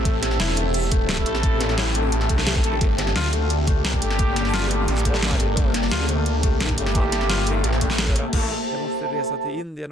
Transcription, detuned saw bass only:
0.05 0.38 A1 loud
0.40 1.25 E1 loud
1.26 1.59 A1 loud
1.60 2.11 A1 medium
2.12 2.28 A1 loud
2.29 2.63 C2 loud
2.64 2.80 A1 loud
2.81 3.14 G1 loud
3.16 3.76 D2 loud
3.76 4.01 C#2 loud
4.02 4.35 G1 loud
4.36 4.87 G1 medium
4.88 5.38 A1 loud
5.40 5.56 G1 loud
5.57 5.90 G1 loud
5.92 6.76 D2 loud
6.78 7.11 G1 loud
7.12 7.63 G1 loud
7.64 8.14 A1 loud
8.33 8.49 A1 loud

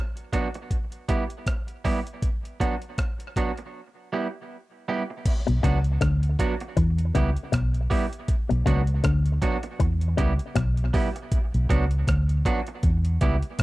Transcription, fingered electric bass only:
5.49 5.62 B1 medium
5.64 5.97 C#2 loud
6.02 6.35 D2 medium
6.77 7.10 E2 loud
7.16 7.34 C#2 loud
7.53 7.86 B1 medium
8.51 8.65 B1 loud
8.67 9.00 C#2 loud
9.05 9.37 D2 loud
9.81 10.13 E2 loud
10.19 10.37 C#2 loud
10.56 10.89 B1 loud
11.54 11.68 B1 medium
11.70 12.03 C#2 medium
12.08 12.41 D2 loud
12.84 13.17 E2 loud
13.22 13.40 C#2 medium
13.60 13.63 B1 medium

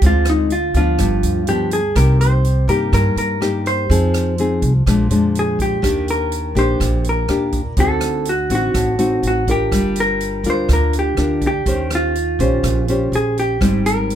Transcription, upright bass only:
0.02 0.70 D2 medium
0.74 0.97 D2 medium
0.98 1.21 G1 medium
1.23 1.91 D2 medium
1.96 2.64 C2 medium
2.68 2.90 G2 medium
2.92 3.15 G2 medium
3.16 3.85 G2 medium
3.90 4.58 F2 medium
4.62 4.85 C2 medium
4.86 5.09 A#1 medium
5.10 5.79 F2 medium
5.83 6.52 D#2 medium
6.55 6.78 A#1 medium
6.80 7.26 A#1 medium
7.28 7.74 D#2 medium
7.77 8.46 D2 medium
8.50 8.73 A1 medium
8.74 9.20 A1 medium
9.23 9.68 A1 medium
9.71 10.41 G1 medium
10.44 10.67 D2 medium
10.68 11.14 D2 medium
11.17 11.63 D2 medium
11.66 12.35 D#2 medium
12.39 12.62 A#1 medium
12.64 13.09 A#1 medium
13.12 13.57 A#1 medium
13.61 14.15 G#1 medium

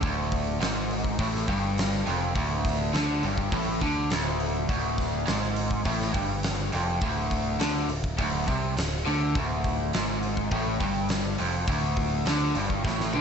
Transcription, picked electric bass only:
0.03 0.57 D1 loud
0.62 1.16 G#1 medium
1.19 1.46 A1 medium
1.48 2.03 G1 loud
2.07 2.34 F1 medium
2.36 2.90 D1 loud
2.94 3.21 D2 medium
3.23 3.50 G1 medium
3.52 3.80 A1 loud
3.82 4.09 D2 loud
4.11 4.65 D1 medium
4.69 5.23 D1 medium
5.28 5.82 G#1 medium
5.86 6.13 A1 loud
6.14 6.69 G1 loud
6.74 7.01 F1 loud
7.01 7.56 D1 medium
7.61 7.88 D2 medium
7.89 8.17 D1 medium
8.19 8.46 D1 loud
8.48 8.75 C2 medium
8.77 9.05 D1 medium
9.07 9.34 D2 loud
9.35 9.90 D1 loud
9.95 10.49 G#1 medium
10.52 10.79 A1 loud
10.81 11.35 G1 loud
11.40 11.67 F1 loud
11.68 12.22 D1 medium
12.26 12.53 D2 medium
12.55 12.83 G1 medium
12.85 13.12 A1 loud
13.15 13.21 D2 medium

